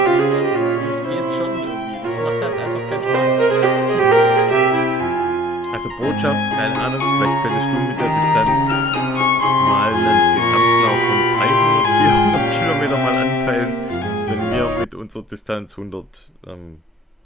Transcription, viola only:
X:1
M:2/4
L:1/16
Q:1/4=122
K:Fm
V:1 name="Viola"
F A2 G F2 D2 | =E6 z2 | F B2 A G F2 G | G c2 B A G2 A |
G B2 A G2 =E2 | F6 z2 | [K:Ab] C2 C2 E2 E2 | F2 F2 F2 F2 |
E2 E2 E2 E2 | E2 E2 E2 E2 | [K:Fm] F4 F4 | F4 =E4 |
F4 D4 | C4 C2 B,2 | F A2 G F E2 F |]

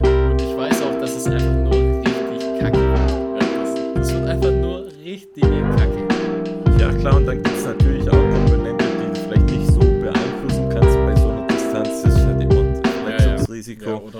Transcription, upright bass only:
X:1
M:4/4
L:1/16
Q:"Swing 16ths" 1/4=89
K:Cmix
V:1 name="Upright bass" clef=bass
C,,2 z4 z C,,4 z4 B,,, | C,,2 z4 z C,,4 z4 z | G,,,2 z4 z G,,,4 z4 F,,, | G,,,2 z4 z G,,,4 z3 C,,2- |
C,,2 z4 z C,,4 z4 B,,, |]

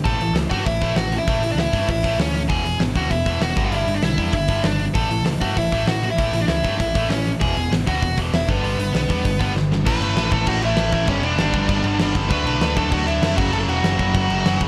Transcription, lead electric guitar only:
X:1
M:4/4
L:1/16
Q:1/4=196
K:Amix
V:1 name="Lead electric guitar"
[Aa]4 z2 [Ff]2 [Ee]4 [Ff]3 [Ee]- | [Ee]3 [Dd] [Ee]4 [Ee]4 [Cc]3 z | [^G^g]4 z2 [Ff]2 [Ee]4 [Ff]3 [Ee]- | [Ee]3 [Dd] [Ee]4 [Ee]4 [Dd]3 z |
[Aa]4 z2 [Ff]2 [Ee]4 [Ff]3 [Ee]- | [Ee]3 [Dd] [Ee]4 [Ee]4 [Cc]3 z | [^G^g]4 z2 [Ff]4 z2 [Ee]2 [B,B]2- | [B,B]12 z4 |
[Bb]6 [Aa]2 [Ff]2 [Ee]4 [Ee]2 | [Cc]2 [Dd]12 z2 | [Bb]6 [Aa]2 [Ff]2 [Ee]4 [Ff]2 | [Aa]2 [Ff]12 z2 |]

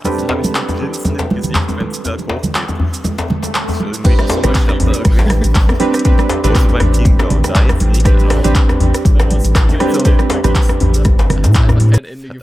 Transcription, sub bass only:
X:1
M:4/4
L:1/16
Q:"Swing 16ths" 1/4=120
K:Am
V:1 name="Sub bass" clef=bass
z16 | z16 | z3 A,,, z2 A,,, z A,,,3 A,,, A,,, z3 | z3 A,,, z2 A,,,2 G,,, z A,,, z3 A,,,2- |
A,,,3 A,,, z2 A,,, z A,,,3 A,,, A,,, z3 | z3 A,,, z2 A,,,2 G,,,3 A,,4- A,, |]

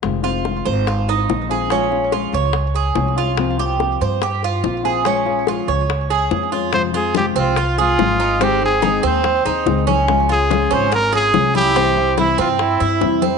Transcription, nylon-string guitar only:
X:1
M:4/4
L:1/8
Q:1/4=143
K:Fm
V:1 name="Nylon-string guitar"
[C,E,A,CF] [E,A,CF] [E,A,CF]2 z2 [E,A,CF] [E,A,CF] | [F,A,DF] [A,DF] [F,A,DF]2 z2 [F,A,DF] [A,DF] | [C,F,B,CF] [F,B,CF] [F,B,CF]2 z2 [F,B,CF] [F,B,CF] | [F,A,DF] [A,DF] [F,A,DF]2 z2 [F,A,DF] [A,DF] |
[C,F,A,CF] [A,CF] [C,F,A,CF]2 z [A,CF] [C,F,A,CF] [A,CF] | [E,A,CEA] [CEA] [E,A,CEA]2 z [CEA] [E,A,CEA] [CEA] | [D,F,A,DF] [A,DF] [D,F,A,DF]2 z [A,DF] [D,F,A,DF] [A,DF] | [C,=E,G,C=E] [G,CE] [C,E,G,CE]2 z [G,CE] [C,E,G,CE] [G,CE] |]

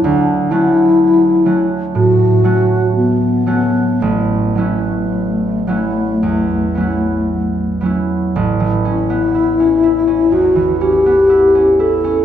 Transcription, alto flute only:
X:1
M:4/4
L:1/8
Q:1/4=60
K:A
V:1 name="Alto flute"
D E2 z F2 B,2 | A,6- A, z | z E3 F =G2 A |]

